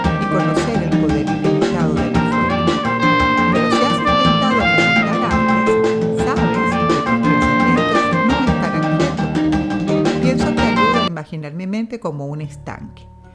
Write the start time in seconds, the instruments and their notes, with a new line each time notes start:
0.04 fingered electric bass D#2, kalimba G3, clean electric guitar G3 A#3 D#4, trumpet G4, kick, ride, high conga, low agogo
0.22 kalimba G3, ride
0.31 fingered electric bass D#3, low conga
0.39 clean electric guitar G3 A#3 D#4, ride, low agogo
0.49 high conga
0.56 fingered electric bass D#2, snare, ride
0.67 low conga
0.74 fingered electric bass D#2, kalimba G3, ride, low conga, low agogo
0.92 clean electric guitar G3 A#3 D#4, kalimba D#4, ride, high conga, low conga
1.01 fingered electric bass D#2
1.09 kalimba G3, kick, ride, low conga, low agogo
1.19 low conga
1.27 fingered electric bass A#1, kalimba G3, ride, low agogo
1.37 low conga
1.44 fingered electric bass D#3, clean electric guitar G3 A#3 D#4, kalimba G4, snare, ride
1.54 low conga
1.61 kalimba A#3, snare, ride, low conga, low agogo
1.71 fingered electric bass D#2, low conga
1.79 kalimba A#3, ride, high conga
1.96 fingered electric bass G2, clean electric guitar G3 A#3 D#4, kalimba A#3, kick, ride, low conga, low agogo
2.14 fingered electric bass A#1, clean electric guitar F3 C4 D4, kalimba A#3, trumpet A#4, kick, ride, high conga, low agogo
2.31 kalimba A#3, trumpet C5, ride
2.41 fingered electric bass F2, low conga
2.49 clean electric guitar F3 C4 D4, trumpet D5, ride, low agogo
2.58 high conga
2.67 fingered electric bass D2, snare, ride
2.76 low conga
2.84 fingered electric bass A#2, kalimba A#3, trumpet C5, ride, low conga, low agogo
2.99 clean electric guitar F3, kalimba D4, trumpet C5, ride, high conga, low conga
3.04 clean electric guitar C4, muted clean electric guitar stroke
3.11 fingered electric bass A#2
3.19 kalimba A#3, kick, ride, low conga, low agogo
3.30 low conga
3.37 fingered electric bass F2, kalimba A#3, ride, low agogo
3.48 high conga, low conga
3.52 fingered electric bass A#2, clean electric guitar F3, kalimba A#4, trumpet D#5, snare, ride
3.58 clean electric guitar C4 D4
3.65 low conga
3.71 kalimba A#3, trumpet D5, snare, ride, low conga, low agogo
3.82 fingered electric bass G1, low conga
3.89 kalimba C4, ride, high conga
3.98 trumpet C5
4.04 fingered electric bass A#1, clean electric guitar F3, trumpet D5, kick, ride, low conga, low agogo
4.09 kalimba C4, clean electric guitar C4 D4
4.24 fingered electric bass A1, clean electric guitar F3 A3 C4, kalimba A3, kick, ride, high conga, low agogo
4.42 kalimba A3, ride
4.50 fingered electric bass A2, trumpet C5, low conga
4.59 clean electric guitar F3, trumpet F5, muted clean electric guitar stroke, kick, ride, low conga, low agogo
4.65 clean electric guitar C4, high conga
4.78 fingered electric bass A1, snare, ride
4.96 fingered electric bass A1, kalimba A3, ride, low conga, low agogo
5.02 trumpet D#5
5.11 clean electric guitar F3 A3, kalimba F4, trumpet D5, ride
5.16 clean electric guitar C4
5.22 fingered electric bass A1, low conga
5.29 kalimba A3, trumpet C5, kick, ride, low conga, low agogo
5.39 low conga
5.48 fingered electric bass C2, kalimba A3, ride, low agogo
5.66 fingered electric bass A2, clean electric guitar F3 A3 C4, kalimba A4, snare, ride
5.75 low conga
5.84 kalimba C4, snare, ride, low conga, low agogo
5.93 fingered electric bass A1, low conga
6.01 kalimba C4, ride, high conga, low conga
6.11 low conga
6.17 fingered electric bass A1, clean electric guitar F3 A3 C4, kalimba C4, kick, ride, low conga, low agogo
6.36 fingered electric bass A#1, clean electric guitar F3 C4 D4, kalimba A#3, trumpet A#4, kick, ride, high conga, low agogo
6.54 kalimba A#3, trumpet C5, ride
6.63 fingered electric bass F2, low conga
6.72 clean electric guitar F3 C4, trumpet D5, muted clean electric guitar stroke, ride, low agogo
6.80 high conga
6.89 fingered electric bass D2, snare, ride
7.06 fingered electric bass A#2, kalimba A#3, trumpet C5, ride, low conga, low agogo
7.23 clean electric guitar F3 C4, kalimba D4, trumpet C5, ride, high conga, low conga
7.27 clean electric guitar D4
7.34 fingered electric bass A#2
7.41 kalimba A#3, kick, ride, low conga, low agogo
7.49 low conga
7.60 fingered electric bass F2, kalimba A#3, ride, low agogo
7.68 high conga, low conga
7.76 fingered electric bass A#2, clean electric guitar F3 C4 D4, kalimba A#4, trumpet D#5, snare, ride
7.86 low conga
7.94 kalimba C4, trumpet D5, snare, ride, low conga, low agogo
8.03 fingered electric bass G1, low conga
8.11 kalimba C4, trumpet C5, ride, high conga
8.28 fingered electric bass D2, clean electric guitar F3 C4 D4, kalimba C4, trumpet A#4, kick, ride, low conga, low agogo
8.46 fingered electric bass D#2, clean electric guitar G3 A#3 D#4, kalimba G3, trumpet G4, kick, ride, high conga, low agogo
8.65 kalimba G3, ride
8.73 fingered electric bass D#3, low conga
8.82 clean electric guitar G3 D#4, ride, low agogo
8.91 high conga
8.99 fingered electric bass D#2, snare, ride
9.17 fingered electric bass D#2, kalimba G3, ride, low conga, low agogo
9.35 clean electric guitar G3 A#3 D#4, kalimba D#4, ride, high conga, low conga
9.44 fingered electric bass D#2
9.52 kalimba G3, kick, ride, low conga, low agogo
9.61 low conga
9.70 fingered electric bass A#1, kalimba G3, ride, low agogo
9.80 high conga, low conga
9.87 fingered electric bass D#3, clean electric guitar G3 D#4, kalimba G4, muted clean electric guitar stroke, snare, ride
9.97 low conga
10.05 kalimba A#3, snare, ride, low conga, low agogo
10.14 fingered electric bass D#2, low conga
10.22 kalimba A#3, ride, high conga
10.39 fingered electric bass C2, clean electric guitar G3 A#3, kalimba A#3, kick, ride, low conga, low agogo
10.43 clean electric guitar D#4
10.57 fingered electric bass A#1, clean electric guitar F3 C4 D4, kalimba A#3, trumpet A#4, kick, ride, high conga, low agogo
10.76 kalimba A#3, trumpet C5, ride
10.84 fingered electric bass F2, low conga
10.92 clean electric guitar F3 C4 D4, trumpet D5, ride, low agogo